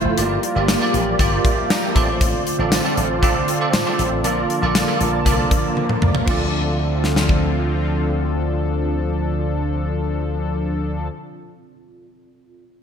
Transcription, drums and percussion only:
0.18 closed hi-hat
0.43 closed hi-hat
0.68 snare, closed hi-hat, tambourine
0.94 closed hi-hat
1.19 kick, closed hi-hat
1.45 kick, closed hi-hat
1.70 snare, closed hi-hat, tambourine
1.96 kick, closed hi-hat
2.21 kick, closed hi-hat
2.47 closed hi-hat
2.72 snare, closed hi-hat, tambourine
2.97 closed hi-hat
3.23 kick, closed hi-hat
3.48 closed hi-hat
3.73 snare, closed hi-hat, tambourine
3.99 closed hi-hat
4.24 closed hi-hat
4.50 closed hi-hat
4.75 snare, closed hi-hat, tambourine
5.01 closed hi-hat
5.26 kick, closed hi-hat
5.51 kick, closed hi-hat
5.77 high tom
5.89 mid tom
6.02 mid tom
6.15 floor tom
6.27 kick, crash
7.04 snare
7.16 snare
7.29 kick

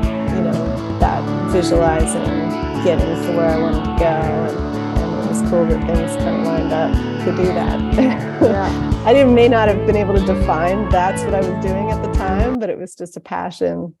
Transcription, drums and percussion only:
0.03 kick, maracas
0.28 floor tom, mid tom, maracas
0.53 snare, maracas
0.66 floor tom
0.77 maracas
0.90 mid tom
1.01 kick, floor tom, maracas
1.27 maracas
1.51 floor tom, maracas
1.75 kick, maracas
1.87 floor tom
2.00 kick, maracas
2.24 floor tom, mid tom, maracas
2.50 maracas
2.63 floor tom
2.74 maracas
2.99 kick, floor tom, maracas
3.24 maracas
3.48 floor tom, maracas
3.73 kick, maracas
3.85 floor tom
3.98 kick, maracas
4.22 floor tom, mid tom, maracas
4.49 maracas
4.59 floor tom
4.74 maracas
4.96 kick, floor tom, maracas
5.22 maracas
5.44 floor tom, maracas
5.70 kick, maracas
5.82 floor tom
5.95 kick, maracas
6.20 floor tom, mid tom, maracas
6.45 maracas
6.58 floor tom
6.70 maracas
6.94 kick, floor tom, maracas
7.19 maracas
7.43 snare, floor tom, mid tom, maracas
7.68 kick, maracas
7.80 floor tom
7.92 kick, snare, maracas
8.18 high tom, maracas
8.42 mid tom, maracas
8.55 mid tom
8.67 floor tom, maracas
8.79 floor tom
8.91 kick, floor tom, crash, maracas
9.17 mid tom, maracas
9.28 floor tom, maracas
9.42 snare, maracas
9.66 floor tom, maracas
9.91 floor tom, maracas
10.16 kick, maracas
10.28 floor tom
10.41 kick, maracas
10.67 maracas
10.91 kick, floor tom, maracas
11.16 mid tom, maracas
11.29 floor tom, maracas
11.42 snare, maracas
11.67 floor tom, maracas
11.92 floor tom, maracas
12.15 kick, maracas
12.28 floor tom
12.40 kick, maracas

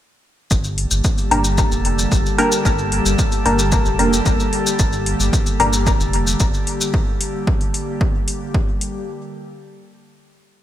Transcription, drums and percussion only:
0.51 kick, maracas
0.64 maracas
0.78 open hi-hat
0.91 maracas
1.04 kick, maracas
1.18 open hi-hat, maracas
1.31 open hi-hat
1.44 maracas
1.58 kick, maracas
1.72 maracas
1.85 open hi-hat
1.99 maracas
2.12 kick, maracas
2.26 maracas
2.38 open hi-hat
2.52 maracas
2.65 kick, maracas
2.78 maracas
2.92 open hi-hat
3.06 maracas
3.19 kick, maracas
3.32 open hi-hat, maracas
3.46 open hi-hat
3.59 maracas
3.72 kick, maracas
3.85 maracas
3.99 open hi-hat
4.13 maracas
4.26 kick, maracas
4.40 maracas
4.53 open hi-hat
4.67 maracas
4.79 kick, maracas
4.93 maracas
5.06 open hi-hat
5.20 maracas
5.33 kick, maracas
5.46 open hi-hat, maracas
5.60 open hi-hat
5.73 maracas
5.87 kick, maracas
6.00 maracas
6.13 open hi-hat
6.27 maracas
6.40 kick, maracas
6.54 maracas
6.67 open hi-hat
6.81 maracas
6.94 kick
7.21 open hi-hat
7.47 kick
7.61 open hi-hat
7.74 open hi-hat
8.01 kick
8.28 open hi-hat
8.54 kick
8.81 open hi-hat

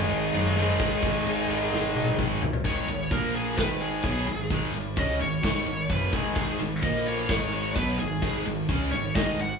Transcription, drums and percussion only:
0.11 crash
0.34 crash
0.57 crash
0.79 kick, crash
1.02 kick, crash
1.27 crash
1.50 crash
1.74 snare
1.95 high tom
2.06 high tom
2.19 kick, mid tom
2.42 floor tom
2.53 floor tom
2.65 kick, ride
2.88 ride
3.11 kick, ride
3.34 ride
3.57 kick, snare, ride
3.81 ride
4.03 kick, ride
4.16 snare
4.27 ride
4.50 kick, ride
4.74 ride
4.97 kick, ride
5.20 ride
5.43 kick, snare, ride
5.66 ride
5.90 kick, ride
6.13 kick, ride
6.35 kick, ride
6.59 ride
6.82 kick, ride
7.06 ride
7.29 kick, snare, ride
7.53 ride
7.76 kick, ride
8.00 ride
8.22 kick, ride
8.45 ride
8.69 kick, ride
8.92 ride
9.15 kick, snare, ride
9.39 ride

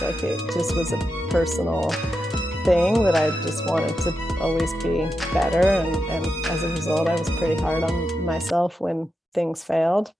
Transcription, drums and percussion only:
0.19 closed hi-hat
0.39 closed hi-hat
0.49 cross-stick
0.60 closed hi-hat
0.69 kick, closed hi-hat
1.01 kick, closed hi-hat
1.31 kick, closed hi-hat
1.51 closed hi-hat
1.83 closed hi-hat
1.89 clap, closed hi-hat
1.96 closed hi-hat
2.03 kick
2.13 cross-stick, closed hi-hat
2.24 closed hi-hat
2.30 kick, closed hi-hat
2.37 closed hi-hat
2.65 kick, closed hi-hat
2.95 kick, closed hi-hat
3.16 clap, closed hi-hat
3.47 closed hi-hat
3.68 closed hi-hat
3.78 cross-stick
3.88 closed hi-hat
3.98 kick, closed hi-hat
4.30 kick, closed hi-hat
4.60 kick, cross-stick, closed hi-hat
4.80 closed hi-hat
5.12 closed hi-hat
5.18 clap, closed hi-hat
5.25 closed hi-hat
5.32 kick
5.42 cross-stick, closed hi-hat
5.53 closed hi-hat
5.63 kick, closed hi-hat
5.94 kick, closed hi-hat
6.24 kick, closed hi-hat
6.45 clap, closed hi-hat
6.76 closed hi-hat
6.97 closed hi-hat
7.06 cross-stick
7.17 closed hi-hat
7.27 kick, closed hi-hat
7.58 kick, closed hi-hat
7.88 kick, closed hi-hat
8.09 closed hi-hat
8.41 closed hi-hat
8.47 closed hi-hat

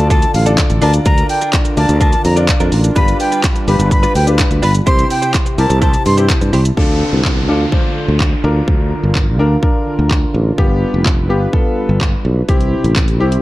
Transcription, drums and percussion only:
0.10 kick, closed hi-hat, shaker
0.22 closed hi-hat, shaker
0.34 open hi-hat, shaker
0.46 closed hi-hat, shaker
0.58 kick, clap, closed hi-hat, shaker
0.70 closed hi-hat, shaker
0.82 open hi-hat, shaker
0.94 closed hi-hat, shaker
1.06 kick, closed hi-hat, shaker
1.18 closed hi-hat, shaker
1.29 open hi-hat, shaker
1.41 closed hi-hat, shaker
1.53 kick, clap, closed hi-hat, shaker
1.65 closed hi-hat, shaker
1.77 open hi-hat, shaker
1.89 closed hi-hat, shaker
2.01 kick, closed hi-hat, shaker
2.13 closed hi-hat, shaker
2.25 open hi-hat, shaker
2.37 closed hi-hat, shaker
2.48 kick, clap, closed hi-hat, shaker
2.60 closed hi-hat, shaker
2.72 open hi-hat, shaker
2.84 closed hi-hat, shaker
2.96 kick, closed hi-hat, shaker
3.08 closed hi-hat, shaker
3.20 open hi-hat, shaker
3.32 closed hi-hat, shaker
3.44 kick, clap, closed hi-hat, shaker
3.56 closed hi-hat, shaker
3.68 open hi-hat, shaker
3.80 closed hi-hat, shaker
3.91 kick, closed hi-hat, shaker
4.03 closed hi-hat, shaker
4.15 open hi-hat, shaker
4.27 closed hi-hat, shaker
4.39 kick, clap, closed hi-hat, shaker
4.51 closed hi-hat, shaker
4.63 open hi-hat, shaker
4.75 closed hi-hat, shaker
4.87 kick, closed hi-hat, shaker
4.99 closed hi-hat, shaker
5.10 open hi-hat, shaker
5.22 closed hi-hat, shaker
5.34 kick, clap, closed hi-hat, shaker
5.46 closed hi-hat, shaker
5.58 open hi-hat, shaker
5.70 closed hi-hat, shaker
5.82 kick, closed hi-hat, shaker
5.94 closed hi-hat, shaker
6.06 open hi-hat, shaker
6.18 closed hi-hat, shaker
6.29 kick, clap, closed hi-hat, shaker
6.41 closed hi-hat, shaker
6.53 open hi-hat, shaker
6.65 closed hi-hat, shaker
6.77 kick
7.25 kick, clap
7.72 kick
8.20 kick, clap
8.68 kick
9.15 kick, clap
9.63 kick
10.11 kick, clap
10.58 kick
11.06 kick, clap
11.53 kick
12.01 kick, clap
12.49 kick, closed hi-hat
12.61 closed hi-hat
12.84 closed hi-hat
12.96 kick, clap, closed hi-hat
13.08 closed hi-hat
13.32 closed hi-hat

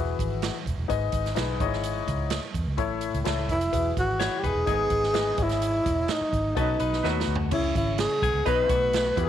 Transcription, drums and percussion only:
0.19 kick, closed hi-hat
0.42 snare, closed hi-hat
0.66 kick, closed hi-hat
0.90 kick, closed hi-hat
1.12 kick, closed hi-hat
1.26 snare, closed hi-hat
1.36 snare, closed hi-hat
1.60 kick, closed hi-hat
1.73 snare
1.84 closed hi-hat
2.08 kick, closed hi-hat
2.30 snare, closed hi-hat
2.54 kick, closed hi-hat
2.78 kick, closed hi-hat
3.01 closed hi-hat
3.14 closed hi-hat
3.25 snare, closed hi-hat
3.49 kick, closed hi-hat
3.61 closed hi-hat
3.73 kick, closed hi-hat
3.97 kick, closed hi-hat
4.20 snare, closed hi-hat
4.44 kick, closed hi-hat
4.67 kick, closed hi-hat
4.90 kick, closed hi-hat
5.03 snare
5.14 snare, closed hi-hat
5.38 kick, closed hi-hat
5.49 snare, closed hi-hat
5.62 closed hi-hat
5.86 kick, closed hi-hat
6.08 snare, closed hi-hat
6.33 kick, closed hi-hat
6.57 kick, closed hi-hat
6.80 closed hi-hat
6.93 snare
7.04 snare
7.20 snare
7.36 floor tom
7.51 kick, crash
7.75 kick, closed hi-hat
7.98 snare, closed hi-hat
8.22 kick, closed hi-hat
8.46 kick, closed hi-hat
8.69 kick, closed hi-hat
8.93 snare, closed hi-hat
9.17 kick, closed hi-hat

